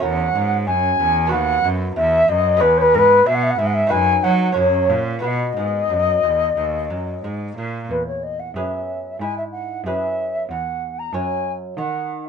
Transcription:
0.00 0.34 E2 medium
0.00 0.32 E2 medium
0.00 1.26 C#4 medium
0.00 1.26 F#4 medium
0.00 1.27 A#4 medium
0.00 0.66 F#5 loud
0.35 0.68 G#2 medium
0.35 0.64 G#2 medium
0.66 0.99 F#2 medium
0.66 0.96 F#2 medium
0.66 1.30 G#5 loud
0.99 1.33 E2 medium
0.99 1.29 E2 medium
1.27 2.54 B3 medium
1.27 2.55 F#4 medium
1.27 2.56 B4 medium
1.27 1.66 F#5 loud
1.32 1.63 D#2 medium
1.32 1.61 D#2 medium
1.64 1.95 F#2 medium
1.64 1.93 F#2 medium
1.95 2.28 E2 medium
1.95 2.25 E2 medium
1.95 2.30 E5 loud
2.28 2.57 F#2 medium
2.28 2.62 F#2 medium
2.28 2.62 D#5 loud
2.57 3.85 B3 medium
2.57 3.86 G#4 medium
2.57 3.87 B4 medium
2.57 2.78 B4 loud
2.61 2.90 E2 medium
2.61 2.96 E2 medium
2.77 2.95 B4 loud
2.77 2.82 C#5 loud
2.94 3.26 G#2 medium
2.94 3.23 G#2 medium
2.94 2.99 A#4 loud
2.94 3.27 B4 loud
3.26 3.55 B2 medium
3.26 3.58 B2 medium
3.26 3.35 E5 medium
3.34 3.44 F#5 medium
3.42 3.51 E5 medium
3.49 3.59 F#5 medium
3.58 3.88 G#2 medium
3.58 3.91 G#2 medium
3.58 3.67 E5 medium
3.66 3.75 F#5 medium
3.73 3.92 E5 loud
3.87 4.52 D#4 medium
3.87 4.53 F#4 medium
3.87 4.54 B4 medium
3.87 4.24 G#5 loud
3.91 4.23 F#2 medium
3.91 4.21 F#2 medium
4.23 4.53 F#3 medium
4.23 4.56 F#3 medium
4.23 4.56 F#5 medium
4.52 5.18 C#4 medium
4.52 5.19 F#4 medium
4.52 5.20 A#4 medium
4.52 4.98 C#5 medium
4.57 4.91 F#2 medium
4.57 4.86 F#2 medium
4.89 5.23 A#2 medium
4.89 5.20 A#2 medium
5.19 7.84 B3 soft
5.19 7.84 F#4 medium
5.19 7.85 B4 soft
5.19 5.28 F#5 medium
5.24 5.56 B2 medium
5.24 5.53 B2 medium
5.24 7.53 D#5 loud
5.56 5.89 G#2 medium
5.56 5.87 G#2 medium
5.90 6.23 F#2 medium
5.90 6.20 F#2 soft
6.23 6.54 E2 soft
6.23 6.56 E2 medium
6.57 6.91 D#2 medium
6.57 6.87 D#2 medium
6.90 7.22 F#2 medium
6.90 7.20 F#2 medium
7.23 7.56 G#2 medium
7.23 7.54 G#2 soft
7.56 7.89 A#2 medium
7.56 7.87 A#2 soft
7.89 8.51 E2 medium
7.89 8.51 E2 soft
7.89 8.05 B4 medium
8.07 8.24 C#5 medium
8.22 8.40 D#5 medium
8.39 8.53 F#5 medium
8.54 9.16 F#2 medium
8.54 9.17 F#2 soft
8.54 9.17 B3 soft
8.54 9.17 G#4 soft
8.54 9.17 B4 soft
8.54 9.18 E5 medium
9.19 9.81 G#2 medium
9.19 9.81 G#2 soft
9.19 10.24 E4 soft
9.19 9.36 G#5 medium
9.37 9.43 E5 medium
9.51 9.84 F#5 medium
9.84 10.45 F#2 medium
9.84 10.46 F#2 soft
9.84 10.46 B3 soft
9.84 10.46 G#4 soft
9.84 10.46 B4 soft
9.84 10.48 E5 medium
10.49 11.09 E2 medium
10.49 11.10 E2 soft
10.49 11.00 F#5 medium
10.98 11.14 A#5 medium
11.13 11.73 F#2 medium
11.13 11.74 F#2 soft
11.13 11.74 F#4 soft
11.13 11.74 C#5 soft
11.13 11.52 G#5 medium
11.77 12.29 D#3 medium
11.77 12.29 D#3 soft
11.77 12.25 F#5 medium

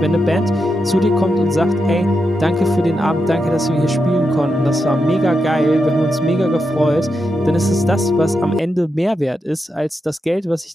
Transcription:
0.00 2.51 G2 medium
0.00 2.51 G3 medium
0.00 2.51 F4 medium
0.00 2.51 A#4 medium
2.55 6.35 C3 medium
2.55 6.35 A#3 medium
2.55 6.35 D#4 medium
2.55 6.35 D5 medium
6.39 8.59 G2 medium
6.39 8.59 G3 medium
6.39 8.59 F4 medium
6.39 8.59 A#4 medium

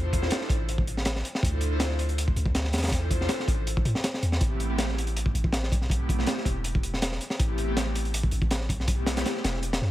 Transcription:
0.00 0.30 E2 medium
0.13 kick loud
0.13 closed hi-hat medium
0.22 snare soft
0.30 snare loud
0.30 closed hi-hat medium
0.41 snare soft
0.50 1.23 A1 medium
0.50 kick loud
0.50 closed hi-hat medium
0.69 closed hi-hat medium
0.78 kick loud
0.87 closed hi-hat medium
0.97 snare soft
1.05 snare loud
1.05 closed hi-hat medium
1.16 snare soft
1.25 closed hi-hat medium
1.35 snare medium
1.43 2.35 D2 loud
1.43 kick loud
1.43 closed hi-hat medium
1.61 closed hi-hat medium
1.80 snare loud
1.80 closed hi-hat medium
1.91 snare soft
1.99 closed hi-hat medium
2.09 closed hi-hat soft
2.18 closed hi-hat medium
2.28 kick medium
2.36 2.75 D2 medium
2.36 closed hi-hat medium
2.46 kick loud
2.55 snare loud
2.55 closed hi-hat medium
2.64 snare medium
2.73 3.28 E2 medium
2.73 snare medium
2.73 closed hi-hat medium
2.78 snare medium
2.78 closed hi-hat medium
2.83 snare medium
2.83 closed hi-hat medium
2.87 snare medium
2.87 closed hi-hat medium
2.91 kick medium
2.91 closed hi-hat medium
3.11 kick loud
3.11 closed hi-hat medium
3.21 snare soft
3.29 snare loud
3.29 closed hi-hat medium
3.40 snare soft
3.48 3.85 A1 medium
3.48 kick medium
3.48 closed hi-hat medium
3.67 closed hi-hat medium
3.77 kick loud
3.85 3.94 A2 loud
3.85 closed hi-hat medium
3.95 snare medium
4.04 snare loud
4.04 closed hi-hat medium
4.14 snare medium
4.23 4.39 E2 medium
4.23 closed hi-hat medium
4.32 snare medium
4.41 5.33 A1 loud
4.41 kick loud
4.41 closed hi-hat medium
4.60 closed hi-hat medium
4.78 snare loud
4.78 closed hi-hat medium
4.89 snare soft
4.98 closed hi-hat medium
5.07 closed hi-hat soft
5.17 closed hi-hat medium
5.26 kick medium
5.34 5.73 A1 medium
5.34 closed hi-hat medium
5.44 kick medium
5.53 snare loud
5.53 closed hi-hat medium
5.63 snare medium
5.72 6.26 B1 medium
5.72 kick loud
5.72 closed hi-hat medium
5.81 snare soft
5.90 kick loud
5.90 closed hi-hat medium
6.09 kick loud
6.09 closed hi-hat medium
6.19 snare soft
6.27 snare loud
6.27 closed hi-hat medium
6.38 snare soft
6.45 7.19 E1 medium
6.45 kick medium
6.45 closed hi-hat medium
6.64 closed hi-hat medium
6.75 kick medium
6.83 closed hi-hat medium
6.94 snare soft
7.02 snare loud
7.02 closed hi-hat medium
7.12 snare medium
7.21 closed hi-hat medium
7.30 snare medium
7.40 8.31 A1 loud
7.40 kick loud
7.40 closed hi-hat medium
7.58 closed hi-hat medium
7.77 snare loud
7.77 closed hi-hat medium
7.86 snare soft
7.95 closed hi-hat medium
8.05 closed hi-hat soft
8.14 closed hi-hat medium
8.23 kick medium
8.31 8.71 A1 medium
8.31 closed hi-hat medium
8.42 kick loud
8.51 snare loud
8.51 closed hi-hat medium
8.61 snare soft
8.69 9.24 B1 medium
8.69 kick medium
8.69 closed hi-hat medium
8.80 snare soft
8.88 kick loud
8.88 closed hi-hat medium
9.06 snare loud
9.06 closed hi-hat medium
9.17 snare loud
9.17 closed hi-hat medium
9.26 snare loud
9.26 closed hi-hat medium
9.35 snare soft
9.44 9.81 E1 medium
9.44 snare loud
9.44 closed hi-hat medium
9.55 snare soft
9.63 closed hi-hat medium
9.73 snare loud
9.73 closed hi-hat medium
9.82 9.90 F#2 medium
9.82 snare soft

